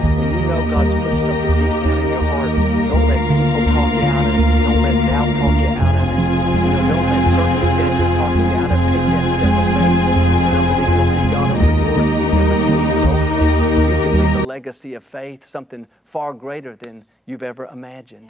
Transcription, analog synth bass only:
\new Staff \with { instrumentName = "Analog synth bass" } { \clef bass \time 4/4 \key f \minor \tempo 4 = 83 ees,8 ees8 ees,8 ees8 ees,8 ees,8 ees,8 ees,8 | d,8 d8 d,8 d8 d,8 d,8 d,8 d,8 | f,8 f8 f,8 f8 f,8 f,8 f,8 f,8 | f,8 f8 f,8 f8 f,8 f,8 f,8 f,8 |
ees,8 ees8 ees,8 ees8 ees,8 ees,8 ees,8 ees,8 | }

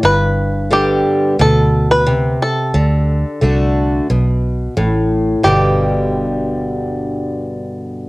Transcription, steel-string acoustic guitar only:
\new Staff \with { instrumentName = "Steel-string acoustic guitar" } { \clef bass \time 4/4 \key g \major \tempo 4 = 89 << { r4 <d g b g'>4 r2 | r4 <d a d' fis'>4 r2 | <g, b, d g b g'>1 | } \\ { g,2 b,4 c4 | d2 b,4 a,4 | r1 | } >> }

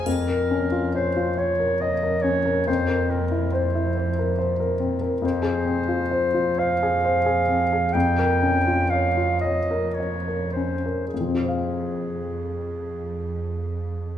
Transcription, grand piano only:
\new Staff \with { instrumentName = "Grand piano" } { \time 3/4 \key f \minor \tempo 4 = 66 f,16 bes'16 des'16 f'16 des''16 f'16 des''16 bes'16 des''16 bes'16 des'16 bes'16 | f,16 bes'16 c'16 e'16 c''16 e'16 c''16 bes'16 c''16 bes'16 c'16 bes'16 | f,16 aes'16 c'16 f'16 c''16 f'16 c''16 aes'16 c''16 aes'16 c'16 aes'16 | f,16 bes'16 des'16 f'16 des''16 f'16 des''16 bes'16 des''16 bes'16 des'16 bes'16 |
<f, f c' f' c'' f''>2. | }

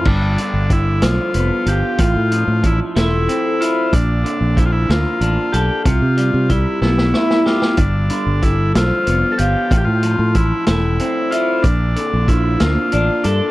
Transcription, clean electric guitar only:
\new Staff \with { instrumentName = "Clean electric guitar" } { \clef bass \time 6/8 \key f \lydian \tempo 4. = 62 g,8 d8 d8 f8 b8 f'8 | a,8 f8 f8 a8 c'8 e'8 | bes,8 d8 f8 bes8 d'8 a'8 | c8 g8 g8 b8 e'8 g'8 |
g,8 d8 d8 f8 b8 f'8 | a,8 f8 f8 a8 c'8 e'8 | bes,8 d8 f8 bes8 d'8 a'8 | }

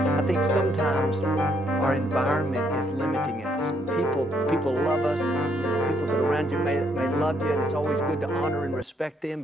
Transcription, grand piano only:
\new Staff \with { instrumentName = "Grand piano" } { \time 3/4 \key g \minor \tempo 4 = 102 c''16 r16 d''16 c''16 r16 ees''16 bes'16 r16 c''16 g''16 r16 d''16 | c''16 r16 d''16 c''16 r16 ees''16 bes'16 r16 c''16 g''16 r16 d''16 | bes'16 r16 c''16 bes'16 r16 d''16 a'16 r16 bes'16 f''16 r16 c''16 | bes'16 r16 c''16 bes'16 r16 d''16 a'16 r16 bes'16 f''16 r16 c''16 |
bes'16 r16 c''16 bes'16 r16 d''16 a'16 r16 bes'16 f''16 r16 c''16 | }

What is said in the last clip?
I think sometimes our environment is limiting us. And people, people love us, you know, people that are around you may, may love you, and it's always good to honor and respect them.